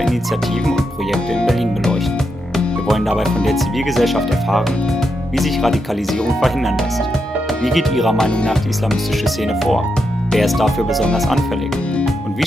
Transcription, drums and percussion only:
0.07 cajon bass loud
0.29 cajon slap soft
0.43 cajon slap loud
0.64 cajon bass medium
0.78 cajon bass loud
1.00 cajon slap soft
1.13 cajon slap loud
1.49 cajon bass loud
1.70 cajon slap soft
1.84 cajon slap loud
2.06 cajon bass medium
2.19 cajon bass loud
2.41 cajon slap soft
2.54 cajon slap loud
2.76 cajon slap soft
2.90 cajon bass loud
3.12 cajon slap soft
3.26 cajon slap loud
3.47 cajon bass medium
3.61 cajon bass loud
3.82 cajon slap soft
3.96 cajon slap loud
4.18 cajon slap soft
4.32 cajon bass loud
4.53 cajon slap soft
4.67 cajon slap loud
4.88 cajon bass medium
5.02 cajon bass loud
5.24 cajon slap soft
5.38 cajon slap loud
5.59 cajon slap soft
5.73 cajon bass loud
5.95 cajon slap soft
6.09 cajon slap loud
6.30 cajon bass medium
6.44 cajon bass loud
6.65 cajon slap soft
6.79 cajon slap loud
7.01 cajon slap soft
7.14 cajon bass loud
7.35 cajon slap soft
7.49 cajon slap loud
7.71 cajon bass medium
7.85 cajon bass loud
8.07 cajon slap soft
8.20 cajon slap loud
8.42 cajon slap soft
8.56 cajon bass loud
8.77 cajon slap soft
8.91 cajon slap loud
9.12 cajon bass medium
9.26 cajon bass loud
9.48 cajon slap soft
9.61 cajon slap loud
9.83 cajon slap soft
9.97 cajon bass loud
10.18 cajon slap soft
10.32 cajon slap loud
10.54 cajon bass medium
10.67 cajon bass loud
10.89 cajon slap soft
11.03 cajon slap medium
11.24 cajon bass medium
11.37 cajon bass loud
11.59 cajon slap soft
11.72 cajon slap loud
11.94 cajon slap soft
12.08 cajon bass loud
12.29 cajon slap soft

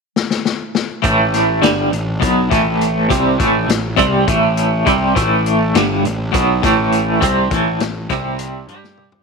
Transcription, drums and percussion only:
0.16 snare medium
0.30 snare medium
0.45 snare medium
0.75 snare medium
1.04 kick loud
1.04 closed hi-hat medium
1.34 snare soft
1.34 closed hi-hat medium
1.63 snare loud
1.63 closed hi-hat medium
1.93 closed hi-hat medium
2.22 kick loud
2.22 closed hi-hat loud
2.51 kick loud
2.51 snare soft
2.51 closed hi-hat medium
2.81 closed hi-hat medium
3.10 kick loud
3.10 closed hi-hat medium
3.40 kick loud
3.40 closed hi-hat medium
3.69 snare loud
3.69 closed hi-hat loud
3.98 kick loud
3.98 closed hi-hat medium
4.28 kick loud
4.28 closed hi-hat medium
4.57 closed hi-hat medium
4.87 kick loud
4.87 closed hi-hat medium
5.16 kick medium
5.16 closed hi-hat medium
5.46 closed hi-hat medium
5.75 snare loud
5.75 closed hi-hat medium
6.05 closed hi-hat medium
6.34 kick loud
6.34 closed hi-hat medium
6.63 kick loud
6.63 snare soft
6.63 closed hi-hat medium
6.92 closed hi-hat medium
7.22 kick loud
7.22 closed hi-hat loud
7.51 kick loud
7.51 closed hi-hat medium
7.80 snare loud
7.80 closed hi-hat medium
8.10 kick loud
8.10 snare soft
8.10 closed hi-hat medium
8.39 closed hi-hat loud
8.68 closed hi-hat medium
8.84 snare medium
8.97 mid tom medium
9.12 floor tom loud

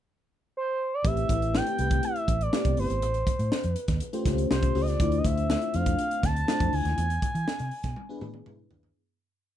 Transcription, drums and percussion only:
1.05 kick loud
1.05 closed hi-hat medium
1.17 closed hi-hat soft
1.29 kick medium
1.29 closed hi-hat medium
1.42 closed hi-hat soft
1.55 snare loud
1.67 closed hi-hat medium
1.79 closed hi-hat medium
1.90 kick medium
1.90 closed hi-hat soft
2.03 closed hi-hat medium
2.16 closed hi-hat soft
2.28 kick medium
2.28 closed hi-hat medium
2.41 closed hi-hat soft
2.53 snare loud
2.65 kick medium
2.65 closed hi-hat medium
2.77 open hi-hat medium
2.90 closed hi-hat soft
3.02 closed hi-hat medium
3.14 closed hi-hat soft
3.27 kick medium
3.27 closed hi-hat medium
3.39 closed hi-hat soft
3.52 snare medium
3.64 closed hi-hat medium
3.76 closed hi-hat medium
3.88 kick medium
3.88 snare soft
3.88 closed hi-hat medium
4.00 closed hi-hat medium
4.13 closed hi-hat soft
4.25 kick medium
4.25 snare soft
4.25 closed hi-hat medium
4.38 closed hi-hat soft
4.51 snare medium
4.63 kick medium
4.63 closed hi-hat medium
4.75 open hi-hat medium
4.88 snare soft
4.88 closed hi-hat soft
5.00 kick loud
5.00 closed hi-hat medium
5.12 closed hi-hat soft
5.25 kick medium
5.25 closed hi-hat medium
5.37 closed hi-hat soft
5.50 snare loud
5.62 closed hi-hat medium
5.74 closed hi-hat medium
5.86 kick medium
5.86 closed hi-hat medium
5.99 closed hi-hat medium
6.11 closed hi-hat soft
6.23 kick medium
6.23 snare soft
6.23 closed hi-hat medium
6.36 closed hi-hat soft
6.48 snare loud
6.60 kick medium
6.60 closed hi-hat soft
6.73 open hi-hat medium
6.85 snare soft
6.85 closed hi-hat soft
6.98 closed hi-hat medium
7.10 closed hi-hat soft
7.22 kick medium
7.22 closed hi-hat medium
7.35 closed hi-hat soft
7.48 snare loud
7.59 snare soft
7.59 closed hi-hat medium
7.71 open hi-hat medium
7.83 kick medium
7.83 snare soft
7.83 closed hi-hat medium
7.96 high tom soft
8.21 mid tom medium
8.34 mid tom medium
8.46 mid tom medium
8.71 floor tom medium
8.83 floor tom medium

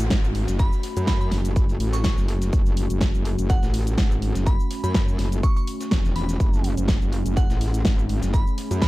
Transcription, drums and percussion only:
0.10 kick loud
0.10 snare loud
0.10 closed hi-hat medium
0.10 shaker medium
0.24 shaker soft
0.35 closed hi-hat medium
0.35 open hi-hat medium
0.48 snare medium
0.48 closed hi-hat medium
0.48 shaker medium
0.59 kick loud
0.59 closed hi-hat medium
0.59 shaker medium
0.72 shaker soft
0.83 snare soft
0.83 closed hi-hat medium
0.83 open hi-hat loud
0.97 closed hi-hat medium
0.97 shaker medium
1.07 kick loud
1.07 snare loud
1.07 closed hi-hat medium
1.07 shaker medium
1.21 shaker soft
1.31 snare medium
1.31 snare soft
1.31 closed hi-hat medium
1.31 open hi-hat loud
1.45 closed hi-hat medium
1.45 shaker medium
1.56 kick loud
1.56 closed hi-hat medium
1.56 shaker medium
1.69 closed hi-hat soft
1.69 shaker soft
1.80 closed hi-hat medium
1.80 open hi-hat loud
1.93 snare medium
1.93 closed hi-hat medium
1.93 shaker medium
2.04 kick loud
2.04 snare loud
2.04 closed hi-hat medium
2.04 shaker medium
2.18 snare soft
2.18 shaker soft
2.29 snare soft
2.29 closed hi-hat medium
2.29 open hi-hat medium
2.42 snare soft
2.42 closed hi-hat medium
2.42 shaker medium
2.53 kick loud
2.53 closed hi-hat medium
2.53 shaker medium
2.66 closed hi-hat soft
2.66 shaker soft
2.77 closed hi-hat medium
2.77 open hi-hat loud
2.90 closed hi-hat medium
2.90 shaker medium
3.01 kick loud
3.01 snare loud
3.01 closed hi-hat medium
3.01 shaker medium
3.14 shaker soft
3.25 closed hi-hat medium
3.25 open hi-hat loud
3.39 closed hi-hat medium
3.39 shaker medium
3.50 kick loud
3.50 closed hi-hat medium
3.50 shaker medium
3.63 snare medium
3.63 shaker soft
3.74 open hi-hat loud
3.74 open hi-hat medium
3.87 closed hi-hat medium
3.87 shaker medium
3.98 kick loud
3.98 snare loud
3.98 closed hi-hat medium
3.98 shaker medium
4.11 shaker soft
4.22 closed hi-hat medium
4.22 open hi-hat loud
4.35 snare medium
4.35 closed hi-hat medium
4.35 shaker medium
4.46 kick loud
4.46 closed hi-hat medium
4.46 shaker medium
4.60 shaker soft
4.71 snare soft
4.71 closed hi-hat medium
4.71 open hi-hat loud
4.84 closed hi-hat medium
4.84 shaker medium
4.94 kick loud
4.94 snare loud
4.94 closed hi-hat medium
4.94 shaker medium
5.08 shaker soft
5.19 snare medium
5.19 snare soft
5.19 closed hi-hat medium
5.19 open hi-hat loud
5.32 closed hi-hat medium
5.32 shaker medium
5.43 kick loud
5.43 closed hi-hat soft
5.43 closed hi-hat medium
5.43 shaker medium
5.56 closed hi-hat soft
5.56 shaker soft
5.67 closed hi-hat medium
5.67 open hi-hat loud
5.81 snare medium
5.81 closed hi-hat medium
5.81 shaker medium
5.91 kick loud
5.91 snare loud
5.91 closed hi-hat medium
5.91 shaker medium
6.05 snare soft
6.05 shaker soft
6.16 snare soft
6.16 closed hi-hat medium
6.16 open hi-hat medium
6.29 snare soft
6.29 closed hi-hat medium
6.29 shaker medium
6.40 kick loud
6.40 closed hi-hat soft
6.40 closed hi-hat medium
6.40 shaker medium
6.53 closed hi-hat soft
6.53 shaker soft
6.64 closed hi-hat medium
6.64 open hi-hat loud
6.77 closed hi-hat medium
6.77 shaker medium
6.88 kick loud
6.88 snare loud
6.88 closed hi-hat soft
6.88 closed hi-hat medium
6.88 shaker medium
7.02 shaker soft
7.13 closed hi-hat medium
7.13 open hi-hat medium
7.26 closed hi-hat medium
7.26 shaker medium
7.37 kick loud
7.37 closed hi-hat medium
7.37 shaker medium
7.50 snare medium
7.50 shaker soft
7.61 open hi-hat loud
7.61 open hi-hat medium
7.74 closed hi-hat medium
7.74 shaker medium
7.85 kick loud
7.85 snare loud
7.85 closed hi-hat medium
7.85 shaker medium
7.99 shaker soft
8.09 closed hi-hat medium
8.09 open hi-hat medium
8.23 snare medium
8.23 closed hi-hat medium
8.23 shaker medium
8.34 kick loud
8.34 closed hi-hat medium
8.34 shaker medium
8.47 shaker soft
8.58 snare soft
8.58 closed hi-hat medium
8.58 open hi-hat loud
8.71 closed hi-hat medium
8.71 shaker medium
8.82 kick loud
8.82 snare loud
8.82 closed hi-hat medium
8.82 shaker medium

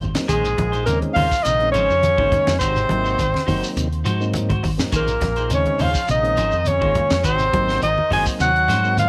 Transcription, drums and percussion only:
0.00 kick medium
0.00 low conga medium
0.00 shekere soft
0.15 snare medium
0.15 high conga loud
0.15 shekere medium
0.29 kick medium
0.29 closed hi-hat medium
0.29 shekere medium
0.45 closed hi-hat soft
0.45 shekere medium
0.58 kick medium
0.58 closed hi-hat medium
0.58 high conga medium
0.73 closed hi-hat soft
0.73 shekere soft
0.86 closed hi-hat medium
0.86 high conga soft
0.86 shekere medium
1.02 closed hi-hat soft
1.02 high conga medium
1.16 open hi-hat medium
1.16 high conga medium
1.16 low conga medium
1.16 shekere soft
1.32 kick medium
1.32 shekere medium
1.45 closed hi-hat medium
1.45 high conga soft
1.45 shekere medium
1.60 closed hi-hat soft
1.74 closed hi-hat medium
1.74 shekere medium
1.90 shekere soft
2.03 closed hi-hat medium
2.03 high conga medium
2.03 shekere medium
2.18 kick medium
2.18 high conga medium
2.32 kick medium
2.32 closed hi-hat medium
2.32 low conga medium
2.32 shekere soft
2.47 snare medium
2.47 closed hi-hat soft
2.47 high conga loud
2.47 shekere medium
2.60 kick loud
2.60 closed hi-hat medium
2.60 shekere medium
2.76 closed hi-hat soft
2.76 shekere medium
2.89 closed hi-hat medium
2.89 high conga medium
3.05 shekere soft
3.18 kick medium
3.18 closed hi-hat medium
3.18 high conga soft
3.18 shekere medium
3.34 snare soft
3.34 high conga medium
3.48 open hi-hat medium
3.48 high conga medium
3.48 low conga medium
3.48 shekere soft
3.64 shekere medium
3.77 closed hi-hat medium
3.77 high conga soft
3.77 shekere medium
3.92 closed hi-hat soft
4.05 closed hi-hat medium
4.05 shekere medium
4.21 shekere soft
4.34 closed hi-hat medium
4.34 high conga medium
4.34 shekere medium
4.50 kick medium
4.50 closed hi-hat soft
4.50 high conga medium
4.63 kick medium
4.63 open hi-hat medium
4.63 low conga medium
4.63 shekere soft
4.79 snare medium
4.79 low conga medium
4.79 shekere medium
4.92 kick loud
4.92 closed hi-hat medium
4.92 high conga soft
4.92 shekere medium
5.08 closed hi-hat soft
5.08 shekere medium
5.21 kick medium
5.21 snare soft
5.21 closed hi-hat medium
5.21 high conga medium
5.21 low conga medium
5.36 closed hi-hat soft
5.36 shekere soft
5.50 closed hi-hat medium
5.50 high conga soft
5.50 shekere medium
5.66 closed hi-hat soft
5.66 high conga medium
5.79 open hi-hat medium
5.79 low conga medium
5.79 shekere soft
5.95 kick medium
5.95 shekere medium
6.08 closed hi-hat medium
6.08 high conga soft
6.08 shekere medium
6.25 closed hi-hat soft
6.37 closed hi-hat medium
6.37 shekere medium
6.51 shekere soft
6.65 closed hi-hat medium
6.65 high conga medium
6.65 shekere medium
6.82 kick medium
6.82 high conga medium
6.95 kick medium
6.95 closed hi-hat medium
6.95 low conga medium
6.95 shekere soft
7.10 snare medium
7.10 closed hi-hat soft
7.10 high conga loud
7.10 shekere medium
7.24 kick loud
7.24 closed hi-hat medium
7.24 shekere medium
7.39 closed hi-hat soft
7.39 shekere medium
7.53 kick medium
7.53 closed hi-hat soft
7.53 high conga medium
7.53 low conga medium
7.68 snare soft
7.68 shekere soft
7.82 closed hi-hat medium
7.82 high conga soft
7.82 shekere medium
7.98 high conga medium
8.11 open hi-hat medium
8.11 low conga medium
8.11 shekere soft
8.26 kick medium
8.26 shekere medium
8.40 closed hi-hat medium
8.40 high conga soft
8.40 shekere medium
8.56 closed hi-hat soft
8.68 snare soft
8.68 closed hi-hat medium
8.68 low conga medium
8.68 shekere medium
8.84 shekere soft
8.97 closed hi-hat medium
8.97 high conga medium
8.97 shekere loud

